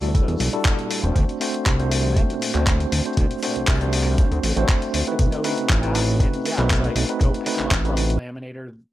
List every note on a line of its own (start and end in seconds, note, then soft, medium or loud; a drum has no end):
0.00 0.21 D2 medium
0.00 0.12 G3 medium
0.00 0.12 D4 medium
0.00 0.12 E4 medium
0.00 0.12 F#4 medium
0.00 0.12 A4 medium
0.14 0.50 G3 medium
0.14 0.50 D4 medium
0.14 0.50 E4 medium
0.14 0.50 F#4 medium
0.14 0.50 A4 medium
0.14 kick loud
0.14 closed hi-hat medium
0.28 0.36 E2 medium
0.28 closed hi-hat soft
0.40 0.49 B1 loud
0.40 open hi-hat loud
0.53 1.00 G3 medium
0.53 1.00 D4 medium
0.53 1.01 E4 medium
0.53 1.01 F#4 medium
0.53 1.01 A4 loud
0.53 closed hi-hat soft
0.65 kick loud
0.65 clap loud
0.65 closed hi-hat medium
0.79 closed hi-hat soft
0.91 open hi-hat loud
1.03 1.12 E1 loud
1.03 1.38 A3 medium
1.03 1.38 C4 medium
1.03 1.38 D4 medium
1.03 1.38 F#4 medium
1.03 1.38 C5 medium
1.03 closed hi-hat soft
1.16 1.25 D2 medium
1.16 kick loud
1.16 closed hi-hat medium
1.29 closed hi-hat soft
1.40 1.76 A3 medium
1.40 1.76 C4 medium
1.40 1.76 D4 medium
1.40 1.76 F#4 medium
1.40 1.76 C5 medium
1.40 open hi-hat loud
1.54 closed hi-hat soft
1.66 2.23 C2 medium
1.66 kick loud
1.66 clap loud
1.66 closed hi-hat medium
1.79 2.13 A3 medium
1.79 2.14 C4 medium
1.79 2.14 D4 medium
1.79 2.14 F#4 medium
1.79 2.14 C5 medium
1.79 closed hi-hat soft
1.91 open hi-hat loud
2.16 2.52 A3 medium
2.16 2.52 C4 medium
2.16 2.52 D4 medium
2.16 2.52 F#4 medium
2.16 2.52 C5 medium
2.16 kick loud
2.16 closed hi-hat medium
2.30 closed hi-hat soft
2.42 open hi-hat loud
2.54 2.86 D2 medium
2.54 3.02 A3 medium
2.54 3.02 C4 medium
2.54 3.02 D4 medium
2.54 3.02 F#4 medium
2.54 3.02 C5 medium
2.54 clap soft
2.54 closed hi-hat soft
2.67 kick loud
2.67 clap loud
2.67 closed hi-hat medium
2.80 closed hi-hat soft
2.92 3.01 D2 loud
2.92 open hi-hat loud
3.05 3.40 A3 medium
3.05 3.40 C4 medium
3.05 3.40 D4 medium
3.05 3.40 F#4 medium
3.05 3.40 C5 medium
3.05 closed hi-hat soft
3.17 3.26 D2 medium
3.17 kick loud
3.17 closed hi-hat medium
3.31 closed hi-hat soft
3.43 3.78 A3 medium
3.43 3.78 C4 medium
3.43 3.78 D4 medium
3.43 3.78 F#4 medium
3.43 3.78 C5 medium
3.43 open hi-hat medium
3.56 3.66 C2 soft
3.56 closed hi-hat soft
3.67 4.25 C2 medium
3.67 kick loud
3.67 clap loud
3.67 closed hi-hat medium
3.81 4.15 A3 medium
3.81 4.16 C4 medium
3.81 4.16 D4 medium
3.81 4.16 F#4 medium
3.81 4.16 C5 medium
3.81 closed hi-hat soft
3.93 open hi-hat loud
4.18 4.53 A3 medium
4.18 4.53 C4 medium
4.18 4.54 D4 medium
4.18 4.54 F#4 medium
4.18 4.54 C5 medium
4.18 kick loud
4.18 closed hi-hat medium
4.31 4.40 D2 loud
4.31 closed hi-hat soft
4.43 4.53 A1 medium
4.43 open hi-hat loud
4.56 4.65 A1 loud
4.56 5.04 A3 medium
4.56 5.04 C4 medium
4.56 5.04 D4 medium
4.56 5.04 F#4 medium
4.56 5.04 C5 loud
4.56 closed hi-hat soft
4.68 kick loud
4.68 clap loud
4.68 closed hi-hat medium
4.82 closed hi-hat soft
4.94 5.03 D2 medium
4.94 open hi-hat loud
5.07 5.41 A3 medium
5.07 5.41 C4 medium
5.07 5.42 D#4 medium
5.07 5.42 F#4 medium
5.07 5.42 B4 medium
5.07 closed hi-hat soft
5.19 5.28 B1 loud
5.19 kick loud
5.19 closed hi-hat medium
5.32 closed hi-hat soft
5.44 5.79 A3 medium
5.44 5.79 C4 medium
5.44 5.80 D#4 medium
5.44 5.80 F#4 medium
5.44 5.80 B4 medium
5.44 open hi-hat medium
5.58 closed hi-hat soft
5.69 6.27 A1 medium
5.69 kick loud
5.69 clap loud
5.69 closed hi-hat medium
5.82 6.17 A3 medium
5.82 6.17 C4 medium
5.82 6.17 D#4 medium
5.82 6.17 F#4 medium
5.82 6.17 B4 medium
5.82 closed hi-hat soft
5.95 open hi-hat loud
6.20 6.55 A3 medium
6.20 6.55 C4 medium
6.20 6.55 D#4 medium
6.20 6.56 F#4 medium
6.20 6.56 B4 medium
6.20 kick loud
6.20 closed hi-hat medium
6.33 closed hi-hat soft
6.46 open hi-hat loud
6.58 6.90 B1 medium
6.58 7.05 A3 medium
6.58 7.06 C4 medium
6.58 7.06 D#4 medium
6.58 7.06 F#4 medium
6.58 7.06 B4 loud
6.58 clap soft
6.58 closed hi-hat soft
6.70 kick loud
6.70 clap loud
6.70 closed hi-hat medium
6.84 closed hi-hat soft
6.96 7.05 B1 medium
6.96 open hi-hat loud
7.09 7.43 A3 medium
7.09 7.43 C4 medium
7.09 7.43 D#4 medium
7.09 7.43 F#4 medium
7.09 7.44 B4 medium
7.09 closed hi-hat soft
7.21 7.30 B1 loud
7.21 kick loud
7.21 closed hi-hat medium
7.34 closed hi-hat soft
7.46 7.81 A3 medium
7.46 7.81 C4 medium
7.46 7.81 D#4 medium
7.46 7.82 F#4 medium
7.46 7.82 B4 medium
7.46 open hi-hat medium
7.59 7.69 A1 soft
7.59 clap soft
7.59 closed hi-hat soft
7.71 8.19 A1 medium
7.71 kick loud
7.71 clap loud
7.71 closed hi-hat medium
7.84 8.19 A3 medium
7.84 8.19 C4 medium
7.84 8.19 D#4 medium
7.84 8.19 F#4 medium
7.84 8.19 B4 medium
7.84 closed hi-hat soft
7.97 open hi-hat medium
8.10 closed hi-hat soft